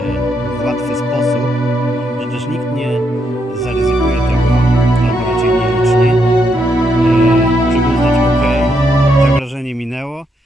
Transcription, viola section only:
X:1
M:4/4
L:1/8
Q:1/4=80
K:Bm
V:1 name="Viola section"
B6 A G | F E D E F3 F | E4 D2 d c |]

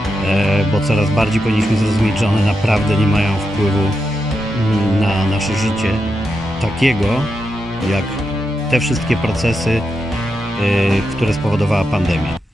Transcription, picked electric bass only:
X:1
M:4/4
L:1/8
Q:1/4=78
K:Clyd
V:1 name="Picked electric bass" clef=bass
G,,, D,,2 A,,,2 G,,,2 D,, | G,,, D,,2 A,,,2 G,,, A,,,2 | E,,,2 _B,,,2 C,, D,,2 E,,, | E,,,2 _B,,,2 C,, D,,2 E,,, |]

